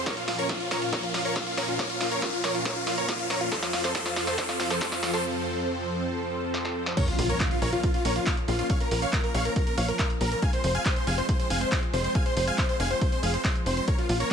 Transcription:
Already playing: F3, riser
0.06 A#2 C#4 A#4 C#5 F5, kick, snare, closed hi-hat
0.17 F4, closed hi-hat
0.28 F4, snare, open hi-hat
0.39 A#4 C#5, closed hi-hat
0.49 F4, kick, snare, closed hi-hat
0.60 F4, closed hi-hat
0.71 A#4 C#5, snare, open hi-hat
0.82 F4, closed hi-hat
0.93 A#4 C#5, kick, snare, closed hi-hat
1.03 F4, closed hi-hat
1.14 F4, snare, open hi-hat
1.25 A#4 C#5, closed hi-hat
1.36 F4, kick, snare, closed hi-hat
1.47 F4, closed hi-hat
1.57 A#4 C#5, snare, open hi-hat
1.68 F4, closed hi-hat
1.79 A#4 C#5, kick, snare, closed hi-hat
1.90 F4, closed hi-hat
2.01 F4, snare, open hi-hat
2.11 A#4 C#5, closed hi-hat
2.22 F4, kick, snare, closed hi-hat
2.33 F4, closed hi-hat
2.44 A#4 C#5, snare, open hi-hat
2.55 F4, closed hi-hat
2.65 A#4 C#5, kick, snare, closed hi-hat
2.76 F4, closed hi-hat
2.87 F4, snare, open hi-hat
2.98 A#4 C#5, closed hi-hat
3.09 F4, kick, snare, closed hi-hat
3.19 F4, closed hi-hat
3.30 A#4 C#5, snare, open hi-hat
3.41 F4, closed hi-hat
3.52 F2 F3 C4 A4 C5, kick, snare, closed hi-hat
3.62 F4, snare, closed hi-hat
3.73 F4, snare, open hi-hat
3.84 A4 C5, snare, closed hi-hat
3.95 A4 C5, kick, snare, closed hi-hat
4.06 F4, snare, closed hi-hat
4.16 F4, snare, open hi-hat
4.27 A4 C5, snare, closed hi-hat
4.38 A4 C5, kick, snare, closed hi-hat
4.49 F4, snare, closed hi-hat
4.60 F4, snare, open hi-hat
4.70 A4 C5, snare, closed hi-hat
4.81 A4 C5, kick, snare, closed hi-hat
4.92 F4, snare, closed hi-hat
5.03 F4, snare, open hi-hat
5.14 A4 C5, snare, closed hi-hat
6.54 snare
6.65 snare
6.86 snare
6.97 F3 A#3 C#4 A#4 C#5, kick, closed hi-hat, crash, impact
7.08 F4, closed hi-hat
7.19 A#1 F4, open hi-hat
7.29 A#4 C#5, closed hi-hat
7.40 F4, kick, clap, closed hi-hat
7.51 F4, closed hi-hat
7.62 A#1 A#4 C#5, open hi-hat
7.73 F4, closed hi-hat
7.83 F4, kick, closed hi-hat
7.94 F4, closed hi-hat
8.05 A#1 A#4 C#5, open hi-hat
8.16 F4, closed hi-hat
8.27 F4, kick, clap, closed hi-hat
8.37 closed hi-hat
8.48 A#1 F4, open hi-hat
8.59 F4, closed hi-hat
8.70 C#5 F5, kick, closed hi-hat
8.80 A#4, closed hi-hat
8.91 A#1 A#4, open hi-hat
9.02 C#5 F5, closed hi-hat
9.13 A#4, kick, clap, closed hi-hat
9.24 A#4, closed hi-hat
9.34 A#1 C#5 F5, open hi-hat
9.45 A#4, closed hi-hat
9.56 A#4, kick, closed hi-hat
9.67 A#4, closed hi-hat
9.78 A#1 C#5 F5, open hi-hat
9.88 A#4, closed hi-hat
9.99 A#4, kick, clap, closed hi-hat
10.10 closed hi-hat
10.21 A#1 A#4, open hi-hat
10.32 A#4, closed hi-hat
10.42 F3 G#3 C4 F5 G#5, kick, closed hi-hat
10.53 C5, closed hi-hat
10.64 F1 C5, open hi-hat
10.75 F5 G#5, closed hi-hat
10.86 C5, kick, clap, closed hi-hat
10.96 C5, closed hi-hat
11.07 F1 F5 G#5, open hi-hat
11.18 C5, closed hi-hat
11.29 C5, kick, closed hi-hat
11.39 C5, closed hi-hat
11.50 F1 F5 G#5, open hi-hat
11.61 C5, closed hi-hat
11.72 C5, kick, clap, closed hi-hat
11.83 closed hi-hat
11.93 F1 C5, open hi-hat
12.04 C5, closed hi-hat
12.15 F5 G#5, kick, closed hi-hat
12.26 C5, closed hi-hat
12.37 F1 C5, open hi-hat
12.47 F5 G#5, closed hi-hat
12.58 C5, kick, clap, closed hi-hat
12.69 C5, closed hi-hat
12.80 F1 F5 G#5, open hi-hat
12.91 C5, closed hi-hat
13.01 C5, kick, closed hi-hat
13.12 C5, closed hi-hat
13.23 F1 G#4 F5, open hi-hat
13.33 C5, closed hi-hat
13.44 C5, kick, clap, closed hi-hat
13.55 closed hi-hat
13.66 F1 C5, open hi-hat
13.77 C5, closed hi-hat
13.87 A#3 C#4 A#4 C#5, kick, closed hi-hat
13.98 F4, closed hi-hat
14.09 A#1 F4, open hi-hat
14.20 A#4 C#5, closed hi-hat

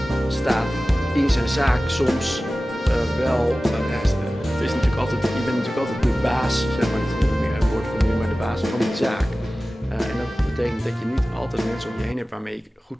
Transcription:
Already playing: C3 E3 A#3 C4 D4 E4 G4 A#4 C5 D5
0.10 C2 A#3 D4 E4 G4 A#4 C5, closed hi-hat
0.31 D4 C5, shaker
0.48 A#1 A#3 C5, snare, closed hi-hat, shaker
0.70 D4, shaker
0.89 E2 G4 A#4 D5, kick, closed hi-hat, shaker
1.09 A#3, shaker
1.27 C2 C3 A#4, kick, closed hi-hat, shaker
1.49 D4, snare, shaker
1.67 E1 A#3 A4 C5, kick, closed hi-hat
1.89 D4, shaker
2.06 A#3 G4 A#4, snare, closed hi-hat, shaker
2.29 D4, shaker
2.47 G4 A4 A#4 C5, closed hi-hat
2.69 A#3, shaker
2.85 D#2 A#2 G3 A#3 D4 D#4 G4 D5 D#5 G5, kick, closed hi-hat, shaker
2.89 G4 D5
3.07 D4, shaker
3.25 D#2 A#3 D4 D#4 G4 D5, closed hi-hat
3.47 D4 C5 D#5, shaker
3.64 D2 A#3, snare, closed hi-hat, shaker
3.68 C5
3.87 D4, shaker
4.05 G2 G4 A#4 D5, kick, closed hi-hat, shaker
4.27 A#3, shaker
4.44 D#2 D#3, closed hi-hat, shaker
4.48 A#4
4.66 D4 C5 D#5, snare, shaker
4.83 G1 A#3, kick, closed hi-hat
5.06 D4 A4 C5, shaker
5.22 A#3 A#4, snare, closed hi-hat, shaker
5.46 D4, shaker
5.64 G4 A4, closed hi-hat
5.86 A#3, shaker
5.99 C2 E3 C4 C5, closed hi-hat
6.03 C3 A#3 D4 E4 G4 A#4 C5, kick, shaker
6.25 D4, shaker
6.42 C2 A#3 D4 E4 G4 A#4 C5, closed hi-hat
6.65 D4, shaker
6.81 A#1 A#3 C5, snare, closed hi-hat, shaker
7.04 D4, shaker
7.21 D2 G4 A4 C5, kick, closed hi-hat, shaker
7.44 A#3, shaker
7.61 A#1 A#2 F3 A#3 C4 D4 F4 A#4 C5 A5, kick, closed hi-hat, shaker
7.83 C4, shaker
8.00 F1 A#4 D5, kick, closed hi-hat
8.23 C4, shaker
8.41 F4 A#4, shaker
8.63 C4, snare, shaker
8.80 F4 A4 C5, snare
9.03 A3, snare, shaker
9.20 A#1, kick, closed hi-hat
9.60 closed hi-hat
9.82 C2
9.99 G4, snare, closed hi-hat
10.39 D2, kick, closed hi-hat
10.63 A4
10.79 A#2 F4, closed hi-hat
11.17 A#1, kick, closed hi-hat
11.57 F4, snare, closed hi-hat
11.98 C2, closed hi-hat

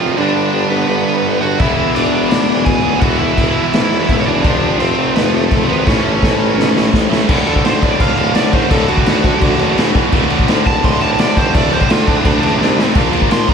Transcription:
Already playing: F2 C3 F3 A3 C4 F4 F5
0.00 D1 F2 C3 F3
0.17 G1 G2 D3 G3 B3 D4 G4 D5
0.36 G1
0.53 G1
0.70 G1 B3 B4
0.88 G1 B3 B4
1.07 G1
1.24 G1
1.41 G1 D3 G3 F#4 F#5
1.45 G2
1.59 E1 E2 B2 E3 G#3 B3 E4 E5, kick, crash
1.95 E1 D4 D5, crash
2.13 E1
2.29 E1 D4 D5, snare, crash
2.49 E1
2.65 E1 G#4 G#5, kick, crash
2.82 D1 B2 E3
2.87 E2
3.00 E1 E2 B2 E3 G#3 B3 E4 F#4 F#5, kick, crash
3.18 E1 E4 E5
3.37 E1, kick, crash
3.73 E1, snare, crash
3.91 E1
4.09 E1, kick, crash
4.20 C#5
4.26 E1 E2 B2 E3 D4 D5
4.42 F1 F2 C3 F3 A3 C4 F4, kick, crash
4.80 F1 C4 C5, crash
4.97 F1
5.15 F1 B3 B4, snare, crash
5.33 F1 A3 A4
5.51 F1, kick, crash
5.68 G#1 F2 C3 F3 B3 B4
5.86 A1 A2 E3 A3 C#4 E4 A4 C#5, kick, snare
6.04 A1
6.22 A1, kick, snare
6.40 A1
6.57 A1, snare
6.76 A1, snare
6.93 A1, kick, snare
7.09 A1 E3 A3, snare
7.14 A2
7.29 D1 D2 A2 D3, kick, crash
7.46 D1 D2 A2 D3 A4, crash
7.56 kick
7.64 D2 A2 D3 C5, snare, crash
7.82 D1 D2 A2 D3 D5, kick, crash
8.00 D1 D2 A2 D3 F5, kick, crash
8.17 D1 D2 A2 D3, crash
8.35 D1 D2 A2 D3 D5, snare, crash
8.52 F#1 D2 A2 D3 C5, kick, crash
8.70 D1 D2 A2 D3 A4, kick, crash
8.88 D2 A2 D3 F#4, crash
8.97 kick
9.06 D2 A2 D3, snare, crash
9.24 D2 A2 D3, kick, crash
9.41 D2 A2 D3, kick, crash
9.59 F#1 D2 A2 D3, crash
9.76 E1 E2 B2 E3, snare, crash
9.94 E2 B2 E3, kick, crash
10.12 D1 D2 A2 D3, kick, crash
10.29 D2 A2 D3, crash
10.39 kick
10.46 D2 A2 D3, snare, crash
10.66 D1 D2 A2 D3 A5, kick, crash
10.83 D1 D2 A2 D3 C6, kick, crash
11.01 D1 D2 A2 D3 A5, crash
11.19 D1 D2 A2 D3 D5, snare, crash
11.37 F#1 D2 A2 D3 C5, kick, crash
11.54 D1 D2 A2 D3 D5, kick, crash
11.71 D2 A2 D3 C5, crash
11.81 kick
11.89 D2 A2 D3 F4, snare, crash
12.07 D2 A2 D3 D4, kick, crash
12.24 D2 A2 D3 D4, kick, crash
12.41 C#2 D2 A2 D3, crash
12.59 C2 C3 G3 C4, snare
12.77 C3 G3 C4, snare
12.94 A#1 A#2 F3 A#3, kick, crash
13.12 A#1 A#2 F3 A#3, crash
13.22 kick
13.29 A#2 F3 A#3 C6, snare, crash
13.47 A#1 A#2 F3 A#3 A#5, kick, crash

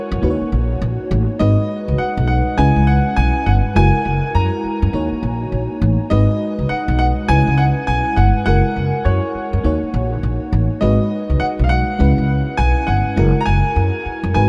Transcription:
Already playing: G#3 E4 F#4 A#4 C#5
0.11 F#2
0.22 D#2 A#3 D#4 F#4 B4
0.30 C#5
0.41 muted upright bass stroke
0.52 A#1
0.81 A#1
1.11 A1
1.39 G#1 G#3 D#4 F#4 B4 D#5
1.88 C#2
1.98 F#5, muted upright bass stroke
2.17 B1
2.28 F#5
2.57 C#2 G#3 C#4 E4 B4 G#5
2.76 C#2
2.87 F#5
3.16 B1 G#5
3.46 G1 F#5
3.75 F#1 G#3 E4 F#4 A#4 G#5
4.05 F#1
4.35 F#2 A#5
4.64 muted upright bass stroke
4.82 F#2
4.93 D#2 A#3 D#4 F#4 C#5
5.12 muted upright bass stroke
5.23 A#1
5.52 A#1
5.82 A1
6.10 G#1 G#3 D#4 F#4 B4 D#5
6.59 C#2
6.69 F#5, muted upright bass stroke
6.88 B1
6.99 F#5
7.28 C#2 G#3 C#4 E4 B4 G#5
7.47 C#2
7.58 F#5
7.87 B1 G#5
8.16 G1 F#5
8.46 F#1 G#3 E4 F#4 A#4 F#5
8.76 F#1
9.05 F#2 C#5
9.35 muted upright bass stroke
9.53 F#2
9.63 D#2 A#3 D#4 F#4 C#5
9.83 muted upright bass stroke
9.94 A#1
10.23 A#1
10.53 A1
10.81 G#1 G#3 D#4 F#4 B4 D#5
11.30 C#2
11.40 F#5
11.59 B1
11.64 F5
11.69 F#5
11.99 C#2 G#3 C#4 E4 B4
12.18 C#2
12.57 B1 G#5
12.87 G1 F#5
13.16 F#1 G#3 E4 F#4 A#4
13.41 A#5
13.46 F#1 G#5
13.76 F#2
14.05 muted upright bass stroke
14.23 F#2
14.34 G#1 G#3 D#4 F#4 B4 G#5

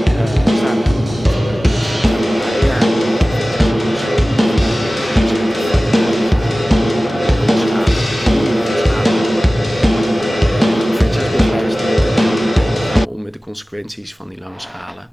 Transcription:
0.07 kick, closed hi-hat
0.27 closed hi-hat
0.37 kick
0.47 snare, closed hi-hat
0.67 closed hi-hat
0.86 kick, closed hi-hat
1.06 closed hi-hat
1.25 kick, crash
1.64 kick, crash
1.85 ride
2.04 kick, snare, ride
2.23 ride
2.42 ride
2.62 kick, ride
2.81 snare, ride
3.01 ride
3.21 kick, ride
3.41 ride
3.60 kick, snare, ride
3.80 ride
3.99 ride
4.18 kick, ride
4.38 snare, ride
4.57 kick, crash
4.97 ride
5.16 kick, snare, ride
5.35 ride
5.54 ride
5.74 kick, ride
5.93 snare, ride
6.13 snare, ride
6.32 kick, ride
6.51 ride
6.71 kick, snare, ride
6.90 ride
7.09 ride
7.29 kick, ride
7.48 snare, ride
7.68 ride
7.87 kick, crash
8.06 ride
8.26 kick, snare, ride
8.46 ride
8.66 ride
8.85 kick, ride
9.05 snare, ride
9.24 ride
9.44 kick, ride
9.64 ride
9.83 kick, snare, ride
10.03 ride
10.22 ride
10.42 kick, ride
10.61 snare, ride
10.81 ride
11.00 kick, ride
11.20 ride
11.39 kick, snare, ride
11.59 ride
11.79 ride
11.98 kick, ride
12.17 snare, ride
12.37 ride
12.56 kick, ride
12.76 ride
12.96 kick, snare, ride

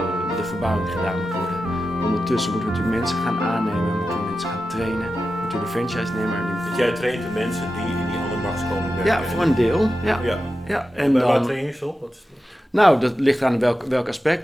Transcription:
Already playing: F3 A#3 D4 F4 A4 A#4
0.13 A#4
0.29 D4 F4 A#4 A#5
0.48 A#3
0.63 F1 F2 F3 C5
0.80 C4
0.97 C4 E4 A#4 A#5
1.15 A#4
1.32 C4 E4 A4 A#5
1.50 A#3
1.65 F1 F2 F3 G4
1.83 C4
2.00 C4 E4 A#5
2.18 A#4
2.36 C4 E4 A#5
2.53 A#3
2.68 F1 F2 F3 F4
2.85 C4
3.03 C4 F4 G4 A5
3.22 A4
3.39 C4 F4 A4 A5
3.57 A3
3.73 F1 F2 F3 C5
3.90 C4
4.07 C4 F4 G4 A5
4.27 A4
4.44 C4 F4 A4 A5
4.62 A3
4.79 F1 F2 F3 A#4
4.97 C#4
5.14 C#4 F4 A4 A#5
5.35 A#4
5.52 C#4 F4 G4 A#5
5.72 A#3
5.89 F1 F2 F3 F4
6.08 C#4
6.27 C#4 F4 A#5
6.50 A#4
6.71 C#4 F4 A#5
6.94 A#3
7.13 F1 F2 F3 C4 F4 A5
7.21 A3
7.28 C4
7.35 F4
7.42 C5

